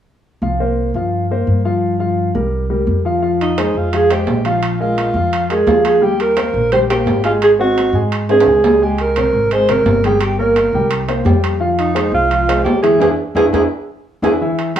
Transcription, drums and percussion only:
3.41 high timbale medium
3.58 high timbale medium
3.58 low timbale medium
3.93 high timbale medium
4.10 high timbale medium
4.27 low timbale medium
4.45 high timbale medium
4.63 high timbale medium
4.98 high timbale medium
4.98 low timbale medium
5.33 high timbale medium
5.50 high timbale medium
5.67 low timbale medium
5.85 high timbale medium
6.20 high timbale medium
6.37 high timbale medium
6.37 low timbale medium
6.72 high timbale medium
6.90 high timbale medium
7.07 low timbale medium
7.24 high timbale medium
7.42 high timbale medium
7.78 high timbale medium
7.78 low timbale medium
8.12 high timbale medium
8.29 high timbale medium
8.40 high timbale loud
8.64 low timbale medium
8.98 high timbale medium
9.16 high timbale medium
9.16 low timbale medium
9.51 high timbale medium
9.69 high timbale medium
9.86 low timbale medium
10.04 high timbale medium
10.21 high timbale medium
10.56 high timbale medium
10.56 low timbale medium
10.91 high timbale medium
11.09 high timbale medium
11.26 low timbale medium
11.44 high timbale medium
11.79 high timbale medium
11.96 high timbale medium
11.96 low timbale medium
12.31 high timbale medium
12.49 high timbale medium
12.66 low timbale medium
12.84 high timbale medium
13.02 high timbale medium
13.37 high timbale medium
13.54 high timbale medium
14.24 high timbale medium
14.59 high timbale medium
14.76 high timbale medium
14.76 low timbale medium

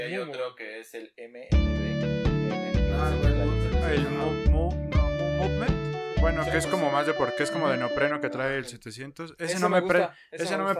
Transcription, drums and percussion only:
1.52 kick medium
1.52 closed hi-hat medium
1.76 closed hi-hat medium
2.01 closed hi-hat soft
2.25 snare medium
2.25 closed hi-hat medium
2.50 snare soft
2.50 closed hi-hat soft
2.74 kick medium
2.74 closed hi-hat medium
2.99 closed hi-hat medium
3.23 kick medium
3.23 closed hi-hat medium
3.48 closed hi-hat soft
3.72 closed hi-hat soft
3.97 snare medium
3.97 closed hi-hat medium
4.21 closed hi-hat soft
4.46 kick medium
4.46 closed hi-hat medium
4.71 snare soft
4.71 closed hi-hat soft
4.95 kick medium
4.95 closed hi-hat medium
5.19 closed hi-hat medium
5.44 closed hi-hat soft
5.68 snare medium
5.68 closed hi-hat medium
5.93 closed hi-hat soft
6.17 kick medium
6.17 closed hi-hat medium
6.42 closed hi-hat medium

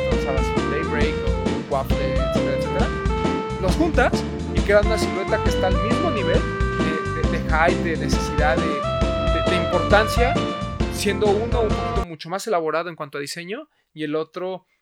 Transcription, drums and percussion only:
0.11 kick loud
0.11 snare loud
0.11 closed hi-hat medium
0.37 kick medium
0.37 closed hi-hat medium
0.56 snare loud
0.56 closed hi-hat medium
0.83 closed hi-hat medium
1.01 kick medium
1.01 snare loud
1.01 closed hi-hat medium
1.14 closed hi-hat soft
1.27 kick medium
1.27 closed hi-hat medium
1.46 snare medium
1.46 closed hi-hat medium
1.71 closed hi-hat medium
1.90 kick loud
1.90 snare loud
1.90 closed hi-hat medium
2.16 kick medium
2.16 closed hi-hat medium
2.35 snare loud
2.35 closed hi-hat medium
2.61 closed hi-hat medium
2.79 kick medium
2.79 snare loud
2.79 closed hi-hat loud
2.93 closed hi-hat soft
3.05 kick medium
3.05 closed hi-hat medium
3.16 snare soft
3.24 snare loud
3.24 closed hi-hat medium
3.50 closed hi-hat medium
3.68 kick loud
3.68 snare loud
3.68 closed hi-hat medium
3.94 kick medium
3.94 closed hi-hat medium
4.13 snare loud
4.13 closed hi-hat medium
4.39 closed hi-hat medium
4.57 kick medium
4.57 snare loud
4.57 closed hi-hat medium
4.70 closed hi-hat soft
4.83 kick medium
4.83 closed hi-hat medium
4.93 snare soft
5.02 snare loud
5.02 closed hi-hat medium
5.15 closed hi-hat soft
5.28 closed hi-hat medium
5.46 kick loud
5.46 snare loud
5.46 closed hi-hat medium
5.71 kick medium
5.71 closed hi-hat medium
5.90 snare loud
5.90 closed hi-hat medium
6.17 closed hi-hat medium
6.34 kick medium
6.34 snare loud
6.34 closed hi-hat medium
6.47 closed hi-hat soft
6.60 kick medium
6.60 closed hi-hat medium
6.71 snare soft
6.79 snare loud
6.79 closed hi-hat medium
6.93 closed hi-hat soft
7.05 closed hi-hat medium
7.24 kick loud
7.24 snare loud
7.24 closed hi-hat medium
7.49 kick medium
7.49 closed hi-hat medium
7.68 snare loud
7.68 closed hi-hat loud
7.95 closed hi-hat medium
8.12 kick medium
8.12 snare loud
8.12 closed hi-hat loud
8.38 kick medium
8.38 closed hi-hat medium
8.49 snare soft
8.57 snare loud
8.57 closed hi-hat medium
8.70 closed hi-hat soft
8.83 closed hi-hat medium
9.01 kick loud
9.01 snare loud
9.01 closed hi-hat medium
9.27 kick medium
9.27 closed hi-hat medium
9.46 snare loud
9.46 closed hi-hat medium
9.73 closed hi-hat medium
9.90 kick medium
9.90 snare loud
9.90 closed hi-hat loud
10.04 closed hi-hat soft
10.16 kick medium
10.16 closed hi-hat medium
10.35 snare loud
10.35 closed hi-hat medium
10.49 closed hi-hat soft
10.61 closed hi-hat medium
10.80 kick medium
10.80 snare loud
10.80 closed hi-hat medium
11.06 closed hi-hat medium
11.25 snare medium
11.25 closed hi-hat medium
11.52 kick medium
11.52 closed hi-hat medium
11.69 kick medium
11.69 snare loud
11.69 closed hi-hat medium
11.96 kick medium
11.96 closed hi-hat medium

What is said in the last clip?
tú no usabas un Daybreak o un Waffle, etcétera, etcétera. Los juntas y crean una silueta que está al mismo nivel eh, de, de hype, de necesidad, de, de- de importancia, siendo uno un poquito mucho más elaborado en cuanto a diseño y el otro,